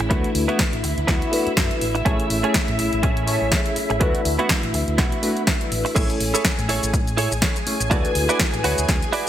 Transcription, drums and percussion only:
0.00 closed hi-hat soft
0.11 kick loud
0.11 closed hi-hat medium
0.24 closed hi-hat medium
0.35 open hi-hat loud
0.49 closed hi-hat soft
0.59 kick loud
0.59 snare loud
0.59 closed hi-hat medium
0.73 closed hi-hat medium
0.84 open hi-hat loud
0.98 closed hi-hat soft
1.08 kick loud
1.08 snare medium
1.08 closed hi-hat medium
1.22 closed hi-hat soft
1.33 open hi-hat loud
1.47 closed hi-hat soft
1.57 kick loud
1.57 snare loud
1.57 closed hi-hat medium
1.71 closed hi-hat soft
1.81 open hi-hat loud
1.95 closed hi-hat soft
2.06 kick loud
2.06 closed hi-hat medium
2.20 closed hi-hat medium
2.30 open hi-hat loud
2.44 closed hi-hat soft
2.54 kick loud
2.54 snare loud
2.54 closed hi-hat medium
2.68 closed hi-hat medium
2.79 open hi-hat loud
2.93 closed hi-hat soft
3.03 kick loud
3.03 closed hi-hat medium
3.17 closed hi-hat medium
3.27 open hi-hat loud
3.52 kick loud
3.52 snare loud
3.52 closed hi-hat medium
3.66 closed hi-hat medium
3.76 open hi-hat loud
3.90 closed hi-hat soft
4.01 kick loud
4.01 closed hi-hat medium
4.15 closed hi-hat medium
4.25 open hi-hat loud
4.39 closed hi-hat soft
4.49 kick loud
4.49 snare loud
4.49 closed hi-hat medium
4.63 closed hi-hat medium
4.74 open hi-hat loud
4.88 closed hi-hat soft
4.98 kick loud
4.98 snare medium
4.98 closed hi-hat medium
5.12 closed hi-hat medium
5.23 open hi-hat loud
5.37 closed hi-hat soft
5.47 kick loud
5.47 snare loud
5.47 closed hi-hat medium
5.61 closed hi-hat medium
5.72 open hi-hat loud
5.86 open hi-hat medium
5.96 kick loud
5.96 closed hi-hat medium
5.96 crash loud
5.96 shaker medium
6.10 closed hi-hat medium
6.10 shaker soft
6.20 open hi-hat loud
6.34 closed hi-hat soft
6.34 shaker medium
6.45 kick loud
6.45 snare loud
6.45 closed hi-hat medium
6.45 shaker medium
6.59 closed hi-hat medium
6.59 shaker soft
6.69 open hi-hat loud
6.83 closed hi-hat soft
6.83 shaker medium
6.94 kick loud
6.94 closed hi-hat medium
6.94 shaker medium
7.08 closed hi-hat medium
7.08 shaker soft
7.18 open hi-hat loud
7.32 shaker medium
7.42 kick loud
7.42 snare loud
7.42 closed hi-hat medium
7.42 shaker medium
7.56 closed hi-hat medium
7.56 shaker soft
7.67 open hi-hat loud
7.80 closed hi-hat soft
7.80 shaker medium
7.91 kick loud
7.91 closed hi-hat medium
7.91 shaker medium
8.05 closed hi-hat medium
8.05 shaker soft
8.15 open hi-hat loud
8.29 closed hi-hat soft
8.29 shaker medium
8.40 kick loud
8.40 snare loud
8.40 closed hi-hat medium
8.40 shaker medium
8.54 closed hi-hat medium
8.54 shaker soft
8.64 open hi-hat loud
8.78 closed hi-hat soft
8.78 shaker medium
8.89 kick loud
8.89 snare medium
8.89 closed hi-hat medium
8.89 shaker medium
9.02 closed hi-hat medium
9.02 shaker soft
9.13 open hi-hat loud

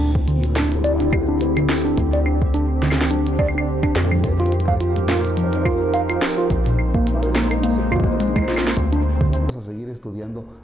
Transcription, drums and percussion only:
0.15 kick loud
0.28 closed hi-hat medium
0.44 closed hi-hat medium
0.56 snare loud
0.72 closed hi-hat soft
0.84 closed hi-hat medium
1.00 closed hi-hat medium
1.13 kick loud
1.13 claves medium
1.41 closed hi-hat medium
1.57 closed hi-hat medium
1.57 claves medium
1.69 snare loud
1.97 kick medium
1.97 closed hi-hat medium
2.13 closed hi-hat medium
2.26 claves soft
2.42 kick loud
2.54 closed hi-hat medium
2.82 snare medium
2.90 snare medium
2.90 claves medium
2.98 snare medium
2.98 closed hi-hat soft
3.11 closed hi-hat medium
3.27 closed hi-hat medium
3.39 kick loud
3.39 claves soft
3.48 claves soft
3.58 claves medium
3.83 kick loud
3.83 closed hi-hat medium
3.83 claves medium
3.96 snare loud
4.11 claves medium
4.24 kick medium
4.24 closed hi-hat medium
4.40 closed hi-hat soft
4.46 closed hi-hat soft
4.52 closed hi-hat soft
4.60 closed hi-hat soft
4.68 kick loud
4.81 closed hi-hat medium
4.96 closed hi-hat medium
5.09 snare loud
5.25 closed hi-hat soft
5.37 closed hi-hat medium
5.53 closed hi-hat medium
5.65 kick loud
5.65 claves medium
5.94 closed hi-hat medium
6.10 closed hi-hat medium
6.10 claves medium
6.22 snare loud
6.50 kick medium
6.50 closed hi-hat medium
6.66 closed hi-hat medium
6.79 claves soft
6.94 kick loud
7.07 closed hi-hat medium
7.23 closed hi-hat soft
7.35 snare loud
7.35 claves soft
7.51 closed hi-hat soft
7.51 claves soft
7.64 closed hi-hat medium
7.92 kick medium
7.92 claves medium
7.96 kick medium
8.00 kick medium
8.04 kick medium
8.20 closed hi-hat medium
8.36 kick loud
8.36 closed hi-hat soft
8.36 claves medium
8.38 claves soft
8.42 claves soft
8.44 claves soft
8.46 snare medium
8.46 claves soft
8.56 snare medium
8.56 claves soft
8.67 snare medium
8.77 kick medium
8.77 closed hi-hat medium
8.93 closed hi-hat soft
9.21 kick loud
9.33 closed hi-hat medium

